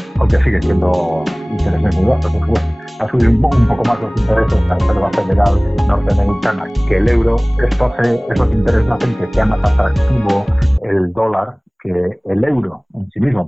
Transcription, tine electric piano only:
0.00 0.56 F#3 medium
0.00 0.57 C#4 medium
0.00 0.58 D#4 medium
0.00 0.59 G#4 medium
0.00 0.60 A#4 loud
0.59 3.15 D#3 medium
0.59 3.15 A#3 medium
0.59 3.16 C#4 medium
0.59 3.17 F4 medium
0.64 3.17 F#4 medium
0.64 3.18 G#4 loud
3.16 4.76 A#2 medium
3.16 4.77 F3 medium
3.16 4.78 C4 medium
3.21 4.79 C#4 medium
3.21 4.80 G#4 medium
4.80 5.77 A#2 medium
4.80 5.78 F3 medium
4.80 5.77 C#4 medium
4.80 5.15 F4 medium
4.80 5.46 C5 medium
5.32 5.45 D#4 medium
5.32 5.45 G#4 medium
5.47 5.64 F4 medium
5.47 5.64 C5 medium
5.65 5.79 G#4 medium
5.65 5.95 C#5 medium
5.74 8.30 G#2 medium
5.74 8.31 F#3 medium
5.74 8.32 A#3 medium
5.79 8.32 C#4 medium
5.79 7.69 G#4 medium
7.90 8.03 C5 medium
7.90 8.03 F5 medium
8.05 8.22 A#4 medium
8.05 8.22 D#5 medium
8.22 8.37 G#4 medium
8.22 8.53 C#5 medium
8.33 10.78 F#3 medium
8.33 10.78 C#4 medium
8.33 10.78 D#4 medium
8.38 10.78 G#4 medium
8.38 10.78 A#4 medium

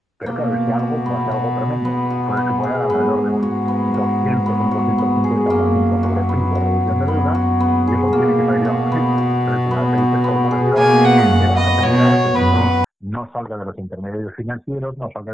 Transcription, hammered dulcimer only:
0.26 1.12 A#3 medium
0.79 1.31 F#4 soft
1.06 1.85 B3 soft
1.31 2.10 F#4 soft
1.85 2.37 B3 medium
2.10 3.42 F#4 soft
2.37 2.89 B3 medium
2.63 5.24 G#4 soft
2.90 3.68 B3 medium
3.43 3.94 F#4 medium
3.68 4.45 B3 medium
3.94 4.71 F#4 medium
4.46 4.98 B3 medium
4.71 6.03 F#4 medium
4.98 5.56 B3 medium
5.24 7.87 G#4 medium
5.50 6.35 A#3 medium
6.03 6.55 F#4 medium
6.29 7.08 B3 medium
6.55 7.34 F#4 medium
7.08 7.60 B3 medium
7.35 8.64 F#4 medium
7.60 8.19 B3 medium
7.87 10.50 G#4 medium
8.13 8.98 A#3 medium
8.65 9.18 F#4 medium
8.92 9.70 B3 medium
9.18 9.97 F#4 medium
9.71 10.24 B3 medium
9.98 11.30 F#4 medium
10.24 10.83 B3 medium
10.51 12.84 G#4 medium
10.77 11.63 A#3 medium
11.31 11.82 F#4 medium
11.57 12.34 B3 medium
11.83 12.61 F#4 medium
12.35 12.84 B3 medium
12.61 12.84 F#4 medium

